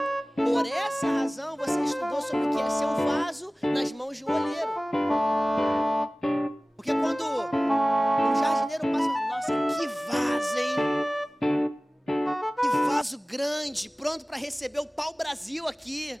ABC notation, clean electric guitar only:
X:1
M:4/4
L:1/8
Q:1/4=185
K:D
V:1 name="Clean electric guitar"
z2 [CEA] z3 [CEA] z | z2 [DFA] z3 [DFA] z | z2 [DFB] z3 [DFA] z | z2 [DGB] z3 [DGB] z |
z2 [DGB] z3 [DGc] z | z2 [CEA] z3 [CEA] z | z2 [CEA] z3 [CEA] z | z2 [DFA] z3 [DFB] z |
z2 [DFA] z3 [DFA] z | z2 [DFA] z3 [DFA] z |]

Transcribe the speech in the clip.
Por essa razão, você estudou sobre o que é seu vaso nas mãos de um olheiro. Porque quando um jardineiro passa e fala, nossa, que vaso, hein? Que vaso grande, pronto para receber o pau-brasil aqui.